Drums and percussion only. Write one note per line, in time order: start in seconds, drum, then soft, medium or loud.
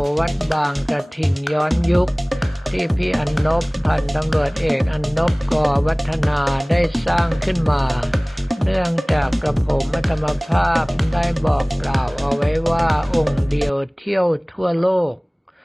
0.04 snare loud
0.04 closed hi-hat medium
0.17 closed hi-hat soft
0.28 snare loud
0.28 closed hi-hat medium
0.28 open hi-hat medium
0.28 low woodblock medium
0.41 snare medium
0.41 closed hi-hat medium
0.41 cowbell medium
0.51 finger snap medium
0.51 snare loud
0.51 closed hi-hat medium
0.65 snare loud
0.65 closed hi-hat soft
0.65 closed hi-hat medium
0.75 closed hi-hat medium
0.75 open hi-hat medium
0.89 snare soft
0.89 closed hi-hat medium
0.89 percussion blips medium
0.89 low woodblock medium
0.99 closed hi-hat medium
0.99 cowbell medium
1.12 closed hi-hat soft
1.23 snare loud
1.23 closed hi-hat medium
1.23 open hi-hat medium
1.23 low woodblock soft
1.36 closed hi-hat medium
1.47 finger snap medium
1.47 closed hi-hat medium
1.60 closed hi-hat soft
1.60 closed hi-hat medium
1.60 cowbell medium
1.71 closed hi-hat medium
1.71 open hi-hat medium
1.71 percussion blips medium
1.84 closed hi-hat medium
1.84 low woodblock soft
1.95 kick loud
1.95 closed hi-hat medium
2.08 cross-stick soft
2.08 closed hi-hat soft
2.08 cowbell medium
2.18 closed hi-hat medium
2.18 open hi-hat medium
2.18 low woodblock medium
2.31 cross-stick medium
2.31 closed hi-hat medium
2.42 finger snap medium
2.42 kick loud
2.42 snare loud
2.42 closed hi-hat medium
2.55 closed hi-hat soft
2.66 cross-stick soft
2.66 closed hi-hat medium
2.66 open hi-hat medium
2.66 cowbell medium
2.79 snare soft
2.79 closed hi-hat medium
2.79 low woodblock medium
2.89 kick loud
2.89 cross-stick soft
2.89 closed hi-hat medium
3.03 closed hi-hat soft
3.13 cross-stick medium
3.13 closed hi-hat medium
3.13 open hi-hat medium
3.13 percussion blips medium
3.27 snare medium
3.27 closed hi-hat medium
3.27 cowbell medium
3.27 low woodblock medium
3.37 finger snap medium
3.37 kick loud
3.37 snare loud
3.37 closed hi-hat medium
3.51 cross-stick soft
3.51 snare soft
3.51 closed hi-hat soft
3.61 snare medium
3.61 closed hi-hat medium
3.61 open hi-hat medium
3.74 cross-stick soft
3.74 closed hi-hat soft
3.85 kick loud
3.85 open hi-hat medium
3.85 cowbell medium
3.98 cross-stick medium
3.98 closed hi-hat soft
4.09 closed hi-hat medium
4.09 open hi-hat medium
4.09 low woodblock medium
4.22 snare soft
4.22 closed hi-hat medium
4.33 finger snap medium
4.33 kick loud
4.33 cross-stick soft
4.33 snare loud
4.33 closed hi-hat medium
4.46 snare soft
4.46 closed hi-hat soft
4.46 cowbell medium
4.56 cross-stick soft
4.56 closed hi-hat medium
4.56 open hi-hat medium
4.70 snare soft
4.70 closed hi-hat medium
4.70 percussion blips medium
4.70 low woodblock medium
4.80 kick loud
4.80 cross-stick medium
4.80 closed hi-hat medium
4.93 closed hi-hat soft
5.04 closed hi-hat medium
5.04 open hi-hat medium
5.04 cowbell medium
5.17 cross-stick soft
5.17 closed hi-hat medium
5.28 finger snap medium
5.28 kick loud
5.28 snare loud
5.28 closed hi-hat medium
5.41 cross-stick soft
5.41 snare soft
5.41 closed hi-hat soft
5.51 closed hi-hat medium
5.51 open hi-hat loud
5.51 percussion blips loud
5.65 cross-stick medium
5.65 closed hi-hat medium
5.65 cowbell medium
5.75 kick loud
5.75 closed hi-hat medium
5.89 closed hi-hat soft
5.99 cross-stick soft
5.99 closed hi-hat medium
5.99 open hi-hat medium
5.99 low woodblock medium
6.12 closed hi-hat medium
6.23 finger snap medium
6.23 kick loud
6.23 cross-stick soft
6.23 snare loud
6.23 closed hi-hat medium
6.23 cowbell medium
6.36 closed hi-hat soft
6.47 cross-stick medium
6.47 closed hi-hat medium
6.47 open hi-hat loud
6.60 snare soft
6.60 closed hi-hat medium
6.60 low woodblock medium
6.71 kick loud
6.71 closed hi-hat medium
6.84 cross-stick soft
6.84 closed hi-hat soft
6.84 cowbell medium
6.95 closed hi-hat medium
6.95 open hi-hat medium
6.95 percussion blips medium
7.08 cross-stick soft
7.08 snare medium
7.08 closed hi-hat soft
7.08 low woodblock medium
7.18 finger snap medium
7.18 kick loud
7.18 snare loud
7.18 closed hi-hat medium
7.32 cross-stick medium
7.32 snare soft
7.32 closed hi-hat soft
7.42 snare medium
7.42 closed hi-hat medium
7.42 open hi-hat medium
7.42 cowbell medium
7.55 closed hi-hat soft
7.66 kick loud
7.66 cross-stick soft
7.66 open hi-hat medium
7.79 closed hi-hat soft
7.90 cross-stick soft
7.90 closed hi-hat medium
7.90 open hi-hat medium
7.90 low woodblock medium
8.03 snare soft
8.03 closed hi-hat soft
8.03 cowbell medium
8.13 finger snap medium
8.13 kick loud
8.13 cross-stick medium
8.13 snare loud
8.13 closed hi-hat medium
8.27 snare soft
8.27 closed hi-hat soft
8.37 closed hi-hat medium
8.37 open hi-hat medium
8.51 cross-stick soft
8.51 snare soft
8.51 closed hi-hat soft
8.51 percussion blips medium
8.51 low woodblock medium
8.61 kick loud
8.61 closed hi-hat medium
8.61 cowbell medium
8.74 cross-stick soft
8.74 closed hi-hat soft
8.85 closed hi-hat medium
8.85 open hi-hat medium
8.98 cross-stick medium
8.98 closed hi-hat soft
9.09 finger snap medium
9.09 kick loud
9.09 snare loud
9.09 closed hi-hat medium
9.22 snare medium
9.22 closed hi-hat soft
9.22 cowbell medium
9.33 cross-stick soft
9.33 closed hi-hat medium
9.33 open hi-hat medium
9.33 percussion blips medium
9.46 closed hi-hat soft
9.56 kick loud
9.56 closed hi-hat medium
9.70 cross-stick soft
9.70 closed hi-hat soft
9.70 cowbell medium
9.80 closed hi-hat medium
9.80 open hi-hat medium
9.80 low woodblock medium
9.93 cross-stick medium
9.93 closed hi-hat soft
10.04 finger snap medium
10.04 kick loud
10.04 snare loud
10.04 closed hi-hat medium
10.17 closed hi-hat soft
10.28 cross-stick soft
10.28 closed hi-hat medium
10.28 open hi-hat medium
10.28 cowbell medium
10.41 snare medium
10.41 closed hi-hat soft
10.41 low woodblock medium
10.52 kick loud
10.52 cross-stick soft
10.52 closed hi-hat medium
10.65 closed hi-hat soft
10.75 cross-stick medium
10.75 closed hi-hat medium
10.75 open hi-hat medium
10.75 percussion blips medium
10.89 snare medium
10.89 closed hi-hat soft
10.89 cowbell medium
10.89 low woodblock medium
10.99 finger snap medium
10.99 kick loud
10.99 snare loud
10.99 closed hi-hat medium
11.12 cross-stick soft
11.12 snare soft
11.12 closed hi-hat soft
11.23 snare soft
11.23 closed hi-hat medium
11.23 open hi-hat medium
11.36 cross-stick soft
11.36 closed hi-hat soft
11.47 kick loud
11.47 open hi-hat medium
11.47 cowbell medium
11.60 cross-stick medium
11.60 closed hi-hat soft
11.70 closed hi-hat medium
11.70 open hi-hat medium
11.70 low woodblock medium
11.84 snare soft
11.84 closed hi-hat medium
11.94 finger snap medium
11.94 kick loud
11.94 cross-stick soft
11.94 snare loud
11.94 closed hi-hat medium
12.07 snare medium
12.07 closed hi-hat soft
12.07 cowbell medium
12.18 cross-stick soft
12.18 closed hi-hat medium
12.18 open hi-hat medium
12.31 snare soft
12.31 closed hi-hat medium
12.31 percussion blips medium
12.31 low woodblock medium
12.42 kick loud
12.42 cross-stick medium
12.42 closed hi-hat medium
12.55 closed hi-hat soft
12.66 closed hi-hat medium
12.66 open hi-hat medium
12.66 cowbell medium
12.79 cross-stick soft
12.79 closed hi-hat medium
12.90 finger snap medium
12.90 kick loud
12.90 snare loud
12.90 closed hi-hat medium
13.03 cross-stick soft
13.03 snare soft
13.03 closed hi-hat soft
13.13 closed hi-hat medium
13.13 open hi-hat medium
13.13 percussion blips medium
13.27 cross-stick medium
13.27 closed hi-hat medium
13.27 cowbell medium
13.37 kick loud
13.37 closed hi-hat medium
13.51 closed hi-hat soft
13.61 cross-stick soft
13.61 closed hi-hat medium
13.61 open hi-hat medium
13.61 low woodblock medium